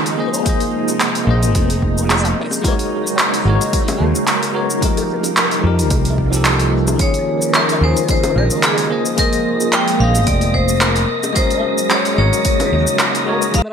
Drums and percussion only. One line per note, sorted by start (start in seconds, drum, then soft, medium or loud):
0.06 open hi-hat soft
0.06 shaker soft
0.34 shaker medium
0.46 kick loud
0.46 open hi-hat medium
0.46 shaker soft
0.60 open hi-hat soft
0.60 shaker soft
0.88 high bongo soft
0.88 shaker medium
1.00 clap medium
1.00 open hi-hat medium
1.00 shaker soft
1.15 open hi-hat soft
1.15 shaker soft
1.43 open hi-hat soft
1.43 shaker medium
1.55 kick loud
1.55 open hi-hat medium
1.55 shaker medium
1.70 open hi-hat soft
1.70 shaker soft
1.82 kick medium
1.98 shaker medium
2.10 clap medium
2.10 open hi-hat medium
2.10 shaker medium
2.25 open hi-hat soft
2.25 shaker soft
2.51 high bongo soft
2.51 shaker medium
2.64 kick loud
2.64 open hi-hat medium
2.64 shaker soft
2.79 open hi-hat soft
2.79 shaker soft
3.07 shaker medium
3.19 clap medium
3.19 open hi-hat medium
3.19 shaker soft
3.34 open hi-hat soft
3.34 shaker soft
3.61 open hi-hat soft
3.61 shaker medium
3.73 kick loud
3.73 open hi-hat medium
3.73 shaker soft
3.88 open hi-hat soft
3.88 high bongo medium
3.88 shaker soft
4.15 shaker medium
4.27 clap medium
4.27 open hi-hat medium
4.27 shaker medium
4.43 open hi-hat soft
4.43 shaker soft
4.70 shaker medium
4.82 kick loud
4.82 open hi-hat medium
4.82 shaker soft
4.97 open hi-hat soft
4.97 shaker soft
5.23 open hi-hat soft
5.23 high bongo soft
5.23 shaker medium
5.37 clap medium
5.37 open hi-hat medium
5.37 shaker medium
5.51 open hi-hat soft
5.51 shaker soft
5.79 open hi-hat soft
5.79 shaker medium
5.90 kick loud
5.90 open hi-hat medium
5.90 shaker medium
6.05 open hi-hat soft
6.05 shaker soft
6.18 kick medium
6.33 open hi-hat soft
6.33 shaker medium
6.45 clap loud
6.45 open hi-hat medium
6.45 shaker medium
6.60 open hi-hat soft
6.60 shaker soft
6.87 high bongo soft
6.87 shaker medium
6.99 kick loud
6.99 open hi-hat medium
6.99 shaker soft
7.14 open hi-hat soft
7.14 shaker soft
7.42 shaker medium
7.54 clap medium
7.54 open hi-hat medium
7.54 shaker soft
7.69 open hi-hat soft
7.69 shaker soft
7.97 open hi-hat soft
7.97 shaker medium
8.09 kick loud
8.09 open hi-hat medium
8.09 shaker medium
8.23 open hi-hat soft
8.23 high bongo medium
8.23 shaker soft
8.50 shaker medium
8.63 clap loud
8.63 open hi-hat medium
8.63 shaker medium
8.78 open hi-hat soft
8.78 shaker soft
9.06 shaker medium
9.18 kick loud
9.18 open hi-hat medium
9.18 shaker medium
9.33 open hi-hat soft
9.33 shaker soft
9.60 high bongo soft
9.60 shaker medium
9.73 clap loud
9.73 open hi-hat medium
9.73 shaker medium
9.88 open hi-hat soft
9.88 shaker soft
10.15 open hi-hat soft
10.15 shaker medium
10.27 kick loud
10.27 open hi-hat medium
10.27 shaker medium
10.41 open hi-hat soft
10.41 shaker soft
10.54 kick medium
10.69 shaker medium
10.81 clap loud
10.81 open hi-hat medium
10.81 shaker medium
10.96 open hi-hat soft
10.96 shaker soft
11.23 high bongo medium
11.23 shaker medium
11.36 kick loud
11.36 open hi-hat medium
11.36 shaker medium
11.50 open hi-hat soft
11.50 shaker soft
11.78 shaker medium
11.90 clap medium
11.90 open hi-hat medium
11.90 shaker soft
12.05 open hi-hat soft
12.05 shaker soft
12.33 open hi-hat soft
12.33 shaker medium
12.45 kick loud
12.45 open hi-hat medium
12.45 shaker medium
12.60 open hi-hat soft
12.60 high bongo medium
12.60 shaker soft
12.87 shaker medium
12.99 clap loud
12.99 open hi-hat medium
12.99 shaker medium
13.15 open hi-hat soft
13.15 shaker soft
13.42 shaker medium
13.54 kick loud
13.54 open hi-hat medium
13.54 shaker medium